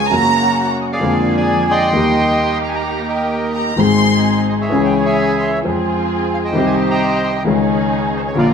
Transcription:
0.10 0.98 F#2 medium
0.10 0.97 C#3 medium
0.10 0.98 F#3 medium
0.10 0.97 A#3 medium
0.10 0.98 A#3 soft
0.10 0.97 C#4 medium
0.10 0.97 F#4 medium
0.10 0.99 F#4 medium
0.10 0.67 A#5 loud
0.81 0.86 D#5 medium
0.92 1.79 G#4 medium
0.92 1.36 D5 medium
0.92 1.34 F5 medium
1.00 1.88 F2 medium
1.00 1.88 D3 soft
1.00 1.88 F3 medium
1.00 1.88 G#3 medium
1.00 1.88 A#3 medium
1.00 1.89 A#3 medium
1.00 1.88 D4 medium
1.00 1.89 F4 medium
1.00 1.89 G#4 medium
1.37 1.90 D5 medium
1.37 1.72 G#5 loud
1.71 2.58 D#5 medium
1.71 2.58 G5 medium
1.71 2.58 C6 loud
1.92 3.69 D#2 medium
1.92 3.69 D#3 medium
1.92 3.69 G3 medium
1.92 3.69 A#3 medium
1.92 3.69 A#3 soft
1.92 3.69 D#4 medium
1.92 3.69 G4 medium
1.92 3.70 G4 medium
2.64 2.70 A#5 medium
2.68 2.75 G#5 medium
2.76 3.09 A#5 medium
3.09 3.74 A#4 medium
3.09 3.74 D#5 medium
3.09 3.52 G5 medium
3.54 3.76 A#5 medium
3.76 4.66 G#1 medium
3.76 4.66 G#2 medium
3.76 4.65 D#3 medium
3.76 4.66 G#3 soft
3.76 4.66 C4 medium
3.76 4.67 C4 soft
3.76 4.66 D#4 medium
3.76 4.66 G#4 medium
3.76 4.67 G#4 medium
3.76 4.36 C6 loud
4.49 4.54 D#5 medium
4.61 5.49 G#4 medium
4.61 5.04 C#5 medium
4.61 4.82 E5 medium
4.69 5.59 C#2 medium
4.69 5.59 C#3 medium
4.69 5.58 E3 medium
4.69 5.58 G#3 soft
4.69 5.58 C#4 medium
4.69 5.59 C#4 medium
4.69 5.58 E4 medium
4.69 5.58 G#4 medium
4.73 5.60 G#4 medium
4.85 4.94 G5 medium
5.05 5.59 C#5 medium
5.05 5.59 E5 medium
5.05 5.39 G#5 loud
5.41 5.51 C6 medium
5.62 6.51 F2 medium
5.62 6.51 F3 medium
5.62 6.50 G#3 medium
5.62 6.50 C4 medium
5.62 6.51 C4 soft
5.62 6.50 F4 medium
5.62 6.50 G#4 medium
5.67 6.52 G#4 medium
6.34 6.38 F5 medium
6.44 7.31 C5 medium
6.44 6.90 D#5 medium
6.44 6.66 G5 medium
6.53 7.42 C2 medium
6.53 7.42 C3 medium
6.53 7.41 D#3 medium
6.53 7.42 G3 medium
6.53 7.41 C4 medium
6.53 7.42 C4 medium
6.53 7.41 D#4 medium
6.53 7.41 G4 medium
6.57 7.43 G4 medium
6.66 6.77 G#5 medium
6.91 7.43 D#5 medium
6.91 7.43 G5 medium
6.91 7.25 A#5 loud
7.24 7.34 C6 medium
7.44 8.33 C#2 medium
7.44 8.33 C#3 medium
7.44 8.32 D#3 medium
7.44 8.33 G#3 soft
7.44 8.32 C#4 medium
7.44 8.33 C#4 medium
7.44 8.32 D#4 medium
7.44 8.33 G#4 medium
7.49 8.34 G#4 medium
8.17 8.21 C5 medium
8.27 8.37 C#5 medium
8.35 8.53 A#1 medium
8.35 8.53 A#2 medium
8.35 8.53 D3 medium
8.35 8.53 F3 medium
8.35 8.53 A#3 medium
8.35 8.53 F4 medium
8.35 8.53 A#4 medium
8.35 8.49 D5 medium
8.39 8.53 F4 medium

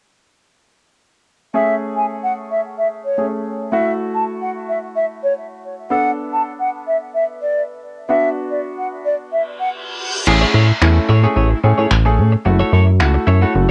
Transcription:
1.54 3.15 A3 medium
1.54 3.15 C#4 medium
1.54 3.15 G#4 medium
1.54 1.75 E5 medium
1.96 2.06 G#5 medium
2.23 2.33 F#5 medium
2.51 2.60 E5 medium
2.78 2.88 E5 medium
3.05 3.26 C#5 medium
3.18 3.71 A3 soft
3.18 3.73 C#4 soft
3.18 3.73 G#4 soft
3.72 5.87 A3 medium
3.72 5.87 E4 medium
3.72 5.87 F#4 medium
3.72 3.93 E5 medium
4.14 4.24 A5 medium
4.42 4.51 F#5 medium
4.69 4.79 E5 medium
4.96 5.06 E5 medium
5.24 5.33 C#5 medium
5.90 8.05 B3 medium
5.90 8.05 D4 medium
5.90 8.05 A4 medium
5.90 6.11 F#5 medium
6.33 6.42 A5 medium
6.60 6.69 F#5 medium
6.87 6.97 E5 medium
7.14 7.24 E5 medium
7.42 7.62 D5 medium
8.09 10.23 B3 medium
8.09 10.23 D4 medium
8.09 10.24 F#4 medium
8.09 8.29 E5 medium
8.51 8.60 D5 medium
8.78 8.88 F#5 medium
9.05 9.15 D5 medium
9.18 reverse cymbal medium
9.33 9.42 E5 medium
9.60 9.69 F#5 medium
10.27 10.45 A1 loud
10.27 10.60 A3 medium
10.27 10.60 C#4 medium
10.27 10.60 G#4 medium
10.27 muted clean electric guitar stroke soft
10.27 crash medium
10.41 10.53 E4 medium
10.41 10.54 G#4 medium
10.41 10.54 C#5 medium
10.54 10.72 A2 loud
10.54 10.72 E4 medium
10.54 10.68 G#4 medium
10.54 10.68 C#5 medium
10.69 muted clean electric guitar stroke soft
10.81 10.99 E2 medium
10.81 11.06 A3 medium
10.81 11.06 C#4 medium
10.81 11.07 E4 loud
10.81 finger snap loud
10.81 muted clean electric guitar stroke soft
10.96 muted clean electric guitar stroke soft
11.09 11.27 A2 medium
11.09 11.23 E4 medium
11.09 11.23 G#4 medium
11.09 11.22 C#5 medium
11.23 11.48 A3 medium
11.23 11.48 C#4 medium
11.23 11.35 E4 medium
11.23 11.48 G#4 loud
11.23 11.35 G#4 medium
11.23 11.36 C#5 medium
11.36 11.54 A1 loud
11.36 11.58 E4 medium
11.36 11.50 G#4 medium
11.36 11.49 C#5 medium
11.51 muted clean electric guitar stroke medium
11.63 11.73 A2 loud
11.63 11.88 A3 medium
11.63 11.88 C#4 medium
11.63 11.88 G#4 medium
11.63 muted clean electric guitar stroke soft
11.78 11.86 A2 medium
11.78 11.89 E4 soft
11.78 11.90 G#4 medium
11.78 11.90 C#5 medium
11.91 12.20 A1 loud
11.91 finger snap loud
11.91 muted clean electric guitar stroke soft
12.05 12.30 A3 medium
12.05 12.30 C#4 medium
12.05 12.30 G#4 medium
12.05 muted clean electric guitar stroke soft
12.18 12.36 A2 medium
12.32 muted clean electric guitar stroke soft
12.45 12.63 F#1 loud
12.45 12.78 A3 medium
12.45 12.78 E4 medium
12.45 12.78 F#4 medium
12.45 muted clean electric guitar stroke soft
12.60 12.71 E4 medium
12.60 12.72 A4 medium
12.60 12.72 C#5 medium
12.72 13.02 F#2 loud
12.72 12.90 E4 medium
12.72 12.87 A4 medium
12.72 12.86 C#5 medium
12.87 muted clean electric guitar stroke soft
13.00 13.18 C#2 medium
13.00 13.25 A3 medium
13.00 13.25 E4 medium
13.00 13.25 F#4 loud
13.00 finger snap loud
13.00 muted clean electric guitar stroke soft
13.14 muted clean electric guitar stroke medium
13.27 13.45 F#2 medium
13.27 13.41 E4 medium
13.27 13.41 A4 medium
13.27 13.40 C#5 medium
13.41 13.66 A3 medium
13.41 13.66 E4 medium
13.41 13.53 E4 soft
13.41 13.66 F#4 medium
13.41 13.54 A4 medium
13.41 13.54 C#5 medium
13.54 13.71 F#1 loud
13.54 muted clean electric guitar stroke soft

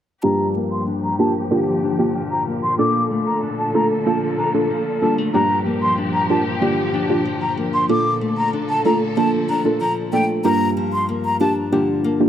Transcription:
0.23 2.79 G2 medium
0.23 10.41 A#2 medium
0.23 2.76 F3 medium
0.23 0.82 A#3 medium
0.23 0.82 D4 medium
0.23 0.82 F4 medium
0.23 2.76 G4 medium
0.23 0.82 G4 loud
0.23 0.48 A#5 medium
0.55 1.19 A#3 medium
0.71 0.83 C6 medium
0.87 1.83 D4 medium
1.03 1.15 A#5 medium
1.19 1.32 A#3 medium
1.19 2.46 A#3 medium
1.19 1.33 D4 medium
1.19 1.33 F4 medium
1.19 1.33 G4 medium
1.19 1.31 A5 medium
1.51 2.78 D3 medium
1.51 1.95 A#3 medium
1.51 1.95 D4 medium
1.51 1.95 F4 medium
1.51 1.95 G4 loud
1.83 3.42 D4 medium
1.99 2.12 A#3 medium
1.99 2.12 D4 medium
1.99 2.12 F4 medium
1.99 2.13 G4 medium
2.15 4.06 F3 medium
2.31 2.43 A#5 medium
2.47 3.10 A#3 medium
2.63 2.75 C6 medium
2.78 5.34 A#2 medium
2.78 5.32 D3 medium
2.78 3.37 A#3 medium
2.78 3.37 D4 medium
2.78 3.37 F4 medium
2.78 3.38 A4 loud
2.78 5.32 A4 medium
2.78 3.03 D6 loud
3.11 3.73 A3 medium
3.27 3.39 A#5 medium
3.43 4.38 D4 medium
3.58 3.71 A5 medium
3.74 5.02 A3 medium
3.74 3.88 A#3 medium
3.74 3.88 D4 medium
3.74 3.88 F4 medium
3.74 3.88 A4 medium
3.74 3.87 A#5 medium
4.06 4.70 F3 medium
4.06 4.50 A#3 loud
4.06 4.50 D4 medium
4.06 4.51 F4 medium
4.06 4.51 A4 loud
4.06 4.18 A5 medium
4.38 5.98 D4 medium
4.38 4.50 A#5 medium
4.54 4.98 A#3 medium
4.54 4.98 D4 medium
4.54 4.98 F4 medium
4.54 4.98 A4 medium
4.70 7.25 F3 medium
5.02 5.18 G3 medium
5.02 5.31 A#3 medium
5.02 5.32 D4 medium
5.02 5.32 F4 medium
5.02 5.32 A4 medium
5.02 5.14 A5 medium
5.18 5.40 A3 medium
5.34 7.89 G2 medium
5.34 7.87 F3 medium
5.34 5.93 A#3 medium
5.34 5.93 D4 medium
5.34 5.93 F4 medium
5.34 7.87 G4 medium
5.34 5.93 G4 loud
5.34 5.58 A#5 medium
5.66 6.29 A#3 medium
5.82 5.94 C6 medium
5.98 6.93 D4 medium
6.14 6.26 A#5 medium
6.30 6.43 A#3 medium
6.30 7.57 A#3 medium
6.30 6.43 D4 medium
6.30 6.43 F4 medium
6.30 6.43 G4 medium
6.30 6.42 A5 medium
6.61 7.89 D3 medium
6.61 7.06 A#3 medium
6.61 7.06 D4 medium
6.61 7.06 F4 medium
6.61 7.06 G4 loud
6.94 8.53 D4 medium
7.09 7.23 A#3 medium
7.09 7.23 D4 medium
7.09 7.23 F4 medium
7.09 7.23 G4 medium
7.25 9.17 F3 medium
7.42 7.54 A#5 medium
7.57 8.21 A#3 medium
7.74 7.86 C6 medium
7.89 10.45 A#2 medium
7.89 10.42 D3 medium
7.89 8.48 A#3 medium
7.89 8.48 D4 medium
7.89 8.48 F4 medium
7.89 10.42 A4 medium
7.89 8.48 A4 loud
7.89 8.14 D6 medium
8.21 8.84 A3 medium
8.37 8.50 A#5 medium
8.53 9.49 D4 medium
8.69 8.81 A5 medium
8.85 10.12 A3 medium
8.85 8.99 A#3 medium
8.85 8.99 D4 medium
8.85 8.99 F4 medium
8.85 8.99 A4 medium
8.85 8.97 A#5 medium
9.17 9.80 F3 medium
9.17 9.61 A#3 medium
9.17 9.61 D4 medium
9.17 9.61 F4 medium
9.17 9.61 A4 loud
9.17 9.29 A5 medium
9.49 11.40 D4 medium
9.49 9.61 A#5 medium
9.65 10.09 A#3 medium
9.65 10.09 D4 medium
9.65 10.09 F4 medium
9.65 10.09 A4 medium
9.81 10.76 F3 medium
9.81 9.93 A#5 medium
10.13 10.51 A3 medium
10.13 10.42 A#3 medium
10.13 10.42 D4 medium
10.13 10.42 F4 medium
10.13 10.42 A4 medium
10.13 10.25 G5 medium
10.45 12.28 G2 medium
10.45 11.03 A#3 medium
10.45 11.03 D4 medium
10.45 11.04 F4 medium
10.45 11.04 G4 loud
10.45 10.69 A#5 loud
10.77 12.28 F3 medium
10.93 11.05 C6 medium
11.09 12.04 A#3 medium
11.25 11.37 A#5 medium
11.40 11.54 A#3 medium
11.40 11.54 D4 medium
11.40 12.28 D4 medium
11.40 11.54 F4 medium
11.40 11.54 G4 medium
11.40 11.53 A5 medium
11.72 12.28 D3 medium
11.72 12.16 A#3 loud
11.72 12.16 D4 medium
11.72 12.17 F4 medium
11.72 12.17 G4 loud
12.04 12.28 A#3 medium
12.20 12.28 A#3 medium
12.20 12.28 D4 medium
12.20 12.28 F4 medium
12.20 12.28 G4 medium

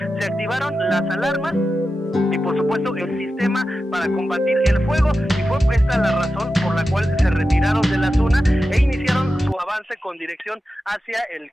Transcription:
0.00 0.88 A2 medium
0.00 0.85 E3 medium
0.00 0.87 G3 medium
0.00 0.88 E4 medium
0.00 0.26 D5 medium
0.28 0.56 E5 medium
0.59 1.23 E5 medium
0.86 1.49 E3 medium
0.86 1.51 G3 medium
0.86 1.51 C#4 medium
0.86 1.51 E4 medium
1.22 1.52 C#5 loud
1.50 2.12 E3 medium
1.50 2.13 G3 medium
1.50 2.13 C#4 medium
1.50 2.14 E4 medium
1.50 1.86 B4 medium
1.85 2.47 A4 medium
2.13 3.08 D3 medium
2.13 3.11 G3 medium
2.13 3.11 C4 medium
2.13 3.10 G4 medium
2.13 3.08 A4 medium
2.48 3.06 A4 medium
3.08 3.40 C4 soft
3.08 3.40 G4 soft
3.08 3.40 A4 medium
3.39 4.01 G3 medium
3.39 4.02 C4 medium
3.39 4.03 G4 medium
3.39 4.04 A4 medium
4.02 4.66 G3 medium
4.02 4.67 C4 medium
4.02 4.67 G4 medium
4.02 4.70 A4 medium
4.36 5.03 C5 medium
4.64 4.92 A1 medium
4.64 5.92 A2 medium
4.64 5.90 E3 medium
4.64 5.92 G3 medium
4.64 5.92 C4 medium
4.64 kick loud
4.64 closed hi-hat medium
4.68 5.93 E4 medium
4.98 5.24 A1 medium
4.98 5.33 D5 medium
4.98 kick medium
4.98 closed hi-hat medium
5.14 closed hi-hat soft
5.30 5.55 G1 loud
5.30 5.62 E5 medium
5.30 snare loud
5.30 closed hi-hat medium
5.60 6.52 C2 medium
5.60 kick medium
5.60 closed hi-hat medium
5.64 6.54 E5 medium
5.77 kick medium
5.77 closed hi-hat soft
5.91 6.54 E3 medium
5.91 6.56 G3 soft
5.91 6.55 C4 medium
5.91 6.56 E4 medium
5.91 closed hi-hat medium
6.09 snare soft
6.23 closed hi-hat medium
6.40 closed hi-hat soft
6.55 6.81 A1 medium
6.55 7.18 E3 medium
6.55 7.18 G3 medium
6.55 7.19 C4 medium
6.55 7.19 E4 medium
6.55 snare loud
6.55 closed hi-hat medium
6.59 7.23 E5 medium
6.86 7.13 F#1 medium
6.86 closed hi-hat medium
7.03 closed hi-hat soft
7.18 7.45 G1 medium
7.18 8.13 G2 medium
7.18 8.14 D3 medium
7.18 8.14 F#3 medium
7.18 8.13 B3 medium
7.18 8.11 D4 medium
7.18 8.47 G5 loud
7.18 kick loud
7.18 closed hi-hat loud
7.50 7.76 G1 medium
7.50 kick medium
7.50 closed hi-hat medium
7.66 closed hi-hat soft
7.82 8.08 B1 medium
7.82 snare loud
7.82 closed hi-hat medium
8.13 9.05 F#1 medium
8.13 8.44 F#3 soft
8.13 8.45 B3 soft
8.13 8.45 D4 medium
8.13 kick medium
8.13 closed hi-hat medium
8.29 kick medium
8.29 closed hi-hat soft
8.44 9.07 D3 medium
8.44 9.08 F#3 medium
8.44 9.08 B3 medium
8.44 9.09 D4 medium
8.44 kick medium
8.44 closed hi-hat medium
8.62 snare soft
8.76 kick medium
8.76 closed hi-hat medium
8.93 closed hi-hat soft
9.07 9.34 G1 medium
9.07 9.52 D3 medium
9.07 9.52 F#3 medium
9.07 9.52 B3 medium
9.07 9.52 D4 medium
9.07 snare loud
9.07 closed hi-hat medium
9.39 9.52 G1 medium
9.39 closed hi-hat medium

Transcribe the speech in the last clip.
se activaron las alarmas y por supuesto el sistema para combatir el fuego y fue esta la razón por la cual se retiraron de la zona e iniciaron su avance con dirección hacia el